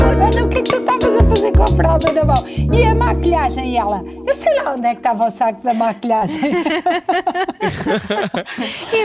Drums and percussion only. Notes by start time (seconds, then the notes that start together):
0.32 closed hi-hat
0.55 cross-stick
0.66 closed hi-hat
0.70 cross-stick
0.89 cross-stick
1.01 closed hi-hat
1.20 kick
1.36 closed hi-hat
1.55 kick
1.67 closed hi-hat
2.01 closed hi-hat
2.07 cross-stick
2.36 closed hi-hat